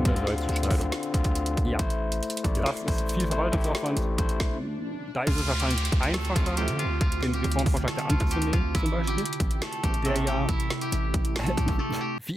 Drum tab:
CC |------------------------------------------------|------------------------------------------------|------------------------------------------------|x-----------------------------------------------|
HH |x--x-----x--x-x-x-o--x--x--x--x--x--x--x--x-----|x--x-----x--x-x-x-x--x--x--x--x--x--x--x--x-----|x--x-----x--x-----x--x--------------------------|x--x-----x--x-x-x-x--x--x--x--x--x--x--x--x-----|
SD |------o-----------------o-----------------------|------------------------o-----------------------|------o-----------------o-----------------------|------------------------o-----------------------|
BD |o-----------------o-----------o--o--------o-----|o-----------------o-----------o-----------------|o-----------------o-----o-----------------------|o-----------------o-----------o-----------------|

CC |------------------------------------------------|------------------------------------------------|------------------------------------------------|
HH |x--x-----x--x-x-x-o--x--x--x--x--x--x--x--x-----|x--x-----x--x-x-x-x--x--x--x--x--x--x--x--x-----|x--x-----x--x-----x--x--x--x--x--x--------------|
SD |------o-----------------o-----------------------|------------------------o-----------------------|------o-----------------o-----------------------|
BD |o-----------------o-----------o--o--------o-----|o-----------------o-----------o-----------------|o-----------------o-----------o--o--------------|